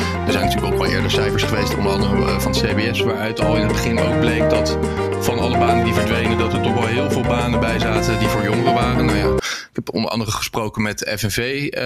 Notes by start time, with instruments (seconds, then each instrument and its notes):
Already playing: fingered electric bass F2
0.00 horn section G4 C5, high bongo, high conga, high timbale, claves, maracas
0.14 grand piano F4 F5, horn section G4 A#4, high bongo, high conga, high timbale
0.29 grand piano C4 C5, horn section F4 G#4, high bongo, high conga, maracas
0.42 fingered electric bass C2, grand piano F4 F5, high bongo, high timbale, claves, maracas
0.58 horn section F4 G#4, high bongo, high conga, maracas
0.71 grand piano G3 G4, horn section D4 F4, high conga, high timbale
0.85 fingered electric bass G1, grand piano C4 C5, horn section C4 G4, high bongo, low bongo, high conga, maracas
1.00 high bongo, high conga, high timbale, claves, maracas
1.13 grand piano G3 G4, horn section D4 G4, high bongo, high conga, maracas
1.29 high bongo, high conga, maracas
1.42 grand piano D4 D5, horn section B4 D5, high bongo, high conga, high timbale, claves, maracas
1.56 fingered electric bass D2, grand piano B3 B4, horn section G#4 C5, high bongo, maracas
1.70 horn section B4, high bongo, high conga, high timbale, claves, maracas
1.74 horn section G4
1.85 grand piano G3 G4, horn section B4 D5, high conga
1.99 fingered electric bass C2, grand piano B3 B4, high bongo, low bongo, high conga, high timbale, maracas
2.13 grand piano G3 G4, horn section G4 C5, high bongo, high conga, maracas
2.27 high bongo, high timbale, claves, maracas
2.42 grand piano C4 C5, high bongo, high timbale, maracas
2.56 grand piano A#3 A#4, horn section G4 A#4, high bongo, high conga, maracas
2.70 fingered electric bass G2, grand piano C4 C5, horn section D4 F4, high bongo, high conga, high timbale, claves, maracas
2.86 horn section D#4 G4
2.99 grand piano G3 G4
3.12 grand piano A#3 A#4, horn section G4
3.17 horn section A#4
3.40 fingered electric bass A#1, grand piano D#3 D#4 D#5, horn section F4, high bongo, high conga, maracas
3.45 horn section C5
3.55 high conga, high timbale, maracas
3.68 grand piano A#3 A#4, high bongo, high conga, high timbale, claves, maracas
3.84 fingered electric bass F2, high bongo, high conga, high timbale, maracas
3.97 grand piano D#3 D#4 D#5, horn section F4 A#4, high bongo, high conga, low conga, high timbale, claves, maracas
4.11 grand piano D#3 D#4 D#5, high bongo, high conga, high timbale, maracas
4.26 fingered electric bass D#2, high bongo, low bongo, high conga, low timbale, maracas
4.39 grand piano D#3 D#4 D#5, horn section D#4, high bongo, high conga, high timbale, maracas
4.44 horn section G4
4.54 high bongo, high conga, high timbale, claves, maracas
4.69 grand piano G3 G4 A#4, high conga, maracas
4.83 high bongo, high conga, high timbale, maracas
4.97 fingered electric bass G2, grand piano G3 G4 A#4, horn section D#4 G4, high bongo, high timbale, claves, maracas
5.12 horn section A#3 F4, high bongo, high conga, maracas
5.26 grand piano G3 G4 A#4, high bongo, high conga, high timbale, maracas
5.40 fingered electric bass F2, horn section D#4 G4, high bongo, low bongo, high conga, low timbale, maracas
5.54 grand piano F3 F4 F5, high bongo, high conga, high timbale, claves, maracas
5.68 grand piano F3 F4 F5, horn section F4 A#4, high bongo, high conga, maracas
5.82 horn section G#4 C5, high conga, high timbale, maracas
5.96 grand piano G#3 G#4 C5, horn section C5 D#5, high bongo, high conga, high timbale, claves, maracas
6.10 fingered electric bass F2, horn section A#4 D5, high bongo, high conga, high timbale, maracas
6.25 grand piano F3 F4 F5, horn section G#4 C5, high bongo, high conga, low conga, high timbale, claves, maracas
6.39 grand piano F3 F4 F5, high bongo, high conga, low conga, high timbale, maracas
6.53 fingered electric bass G2, horn section F4 A#4, high bongo, low bongo, high conga, maracas
6.67 grand piano G3 G4 G5, horn section G4 B4, high bongo, high conga, high timbale, maracas
6.81 high bongo, high conga, high timbale, claves, maracas
6.96 grand piano B3 B4 D5, high conga, maracas
7.11 high bongo, high conga, high timbale, maracas
7.24 fingered electric bass D2, grand piano B3 B4 D5, high bongo, high timbale, claves, maracas
7.39 high bongo, high conga, maracas
7.53 grand piano B3 B4 D5, high bongo, high conga, high timbale, maracas
7.66 fingered electric bass A#1, horn section G4 B4, high bongo, low bongo, low timbale, maracas
7.72 low conga
7.81 grand piano F3 F4 F5, high bongo, low conga, high timbale, claves, maracas
7.96 grand piano F3 F4 F5, horn section F4 C5, high bongo, high conga, maracas
8.10 high conga, high timbale, maracas
8.24 grand piano A#3 A#4 C5, high bongo, high conga, high timbale, claves, maracas
8.38 fingered electric bass A#2, high bongo, high conga, high timbale, maracas
8.52 grand piano F3 F4 F5, horn section F4 A#4, high bongo, high conga, low conga, high timbale, claves, maracas
8.66 grand piano F3 F4 F5, high bongo, high conga, low conga, high timbale, maracas
8.81 fingered electric bass C2, high bongo, low bongo, high conga, low timbale, maracas
8.95 grand piano D#3 D#4 D#5, horn section D#4 G4, high bongo, high conga, high timbale, maracas
9.09 high bongo, high conga, high timbale, claves, maracas
9.23 grand piano G3 G4 C5, high conga, maracas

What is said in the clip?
er zijn natuurlijk ook al eerder cijfers geweest, onder andere uh, van het CBS, waaruit al in het begin ook bleek dat van alle banen die verdwenen, dat er toch wel heel veel banen bij zaten die voor jongeren waren. Nou ja, ik heb onder andere gesproken met FNV,